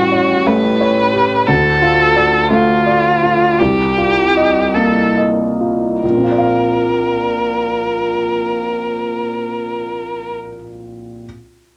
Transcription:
Already playing: grand piano A1 G3, violin F#4
0.12 grand piano C#5
0.46 grand piano A3, violin B4
0.81 grand piano C#5
1.13 grand piano G4
1.46 grand piano D2, violin A4
1.82 grand piano F4
2.16 grand piano D5
2.51 grand piano A3, violin F4
2.86 grand piano D5
3.23 grand piano F4
3.59 grand piano C2, violin G4
3.98 grand piano F4
4.37 grand piano D#5
4.74 grand piano A#3, violin A4
5.17 grand piano D#5
5.61 grand piano F4
6.03 grand piano A#1, violin A#4
6.10 grand piano A#2
6.17 grand piano C4
6.24 grand piano F4
6.31 grand piano D5
6.38 grand piano F5

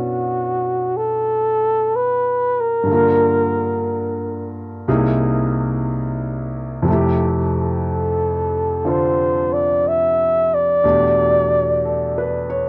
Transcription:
Already playing: grand piano B2 B3 C#4 D4 E4 F#4, flugelhorn F#4
0.97 flugelhorn A4
1.96 flugelhorn B4
2.61 flugelhorn A#4
2.83 grand piano G2 D3
2.90 grand piano A#3 F4
2.95 grand piano A#4
4.88 grand piano C2 C3 A#3 D#4 E4 G#4
6.82 grand piano F2 C3
6.88 grand piano A3 E4
6.93 grand piano G4
7.58 flugelhorn A4
8.85 grand piano D3 C4 F4 A4
8.89 flugelhorn C5
9.53 flugelhorn D5
9.88 flugelhorn E5
10.54 flugelhorn D5
10.84 grand piano E2 B2 A3 D4 F#4 G4
11.85 grand piano A4
12.18 grand piano B4
12.50 grand piano C#5

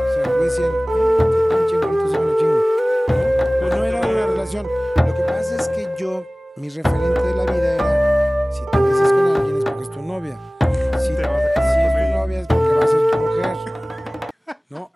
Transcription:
Already playing: upright bass C2, ney C5, santur C5 D5 E5
0.24 upright bass C2, santur B4, ney B4, tombak tek, frame drum
0.33 santur B4
0.42 santur B4
0.49 santur B4
0.58 santur B4
0.64 santur B4
0.70 santur B4
0.87 santur A4, ney A4
1.19 upright bass E2, tombak dum, frame drum
1.51 tombak tek, frame drum
1.82 santur G4, ney G4, tombak tek, frame drum
2.13 santur A4, ney A4, tombak tek, frame drum
2.79 ney B4
3.08 upright bass C2, ney B4, santur C5, tombak dum, frame drum
3.16 santur C5
3.21 ney C5, santur C5
3.31 santur C5
3.38 santur C5, tombak tek, frame drum
3.47 santur C5
3.52 santur C5
3.59 santur C5
3.68 santur C5, tombak tek
3.72 frame drum
3.77 santur C5
3.82 santur C5
4.02 upright bass C2, santur A4, ney A4, tombak tek, frame drum
4.64 santur B4
4.69 ney B4
4.96 upright bass E2, santur C5, ney C5, tombak dum, frame drum
5.03 santur C5
5.11 santur C5
5.18 santur C5
5.25 santur C5, tombak tek, frame drum
5.31 santur C5
5.41 santur C5
5.47 santur C5
5.55 santur C5, frame drum
5.59 santur C5, tombak tek
5.70 santur C5
5.77 santur C5
5.84 santur C5
5.94 santur C5
6.02 santur C5
6.84 upright bass C2, santur B4, ney B4, tombak dum, frame drum
6.93 santur A4
7.00 santur B4
7.16 tombak tek, frame drum
7.47 ney C5, tombak tek, frame drum
7.79 upright bass C2, santur D5, ney D5, tombak tek, frame drum
8.67 santur A4
8.73 upright bass C3, ney G4, santur G4, frame drum, tombak dum
9.05 tombak tek, frame drum
9.35 upright bass A1, tombak tek, frame drum
9.66 tombak tek, frame drum
10.61 upright bass C2, santur C5, ney C5, frame drum, tombak dum
10.93 tombak tek, frame drum
11.24 ney D5, tombak tek, frame drum
11.56 upright bass C2, ney E5, santur E5, tombak tek, frame drum
12.50 upright bass C3, ney A4, santur A4, tombak dum, frame drum
12.81 tombak tek, frame drum
13.13 upright bass A1, santur A4, tombak tek, frame drum
13.20 santur B4
13.26 santur A4
13.44 tombak tek, frame drum
13.75 tombak tek
13.83 tombak ka
13.90 tombak tek
13.98 tombak ka
14.06 tombak tek
14.14 tombak ka
14.22 tombak tek

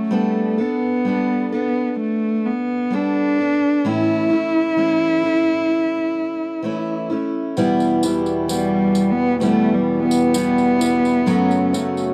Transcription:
Already playing: steel-string acoustic guitar F#3 A3 C#4 F#4, cello A3
0.11 steel-string acoustic guitar G3 B3 D4 A4
0.58 cello B3, steel-string acoustic guitar B3 D4 A4
1.05 steel-string acoustic guitar G3 B3 D4 A4
1.52 cello B3, steel-string acoustic guitar B3 D4 A4
2.00 cello A3
2.46 cello B3
2.90 steel-string acoustic guitar G3 B3 D4 A4, cello D4
3.38 steel-string acoustic guitar B3 D4 A4
3.85 steel-string acoustic guitar A2 E3 A3 C#4 E4, cello E4
4.30 steel-string acoustic guitar A3 C#4 E4
4.77 steel-string acoustic guitar E3 A3 C#4 E4
5.23 steel-string acoustic guitar A3 C#4 E4
6.63 steel-string acoustic guitar E3 A3 C#4 E4
7.10 steel-string acoustic guitar A3 C#4 E4
7.56 steel-string acoustic guitar E2 B2 E3 G3 B3 E4, harmonium E2 B2 G3, tambourine
7.80 tambourine
8.03 steel-string acoustic guitar E3 G3 B3 E4, tambourine
8.26 tambourine
8.48 steel-string acoustic guitar E3 G3 B3 E4, cello G3, tambourine
8.95 tambourine
9.11 cello B3
9.40 steel-string acoustic guitar E2 B2 E3 G3 B3 E4, cello A3, tambourine
9.74 cello G3
10.03 cello B3
10.11 tambourine
10.33 steel-string acoustic guitar E3 G3 B3 E4, tambourine
10.58 tambourine
10.79 steel-string acoustic guitar E3 G3 B3 E4, tambourine
11.05 tambourine
11.26 steel-string acoustic guitar F#2 C#3 F#3 A3 C#4 F#4, harmonium F#2 C#3 A3, tambourine
11.51 tambourine
11.73 steel-string acoustic guitar F#3 A3 C#4 F#4, tambourine
11.97 tambourine

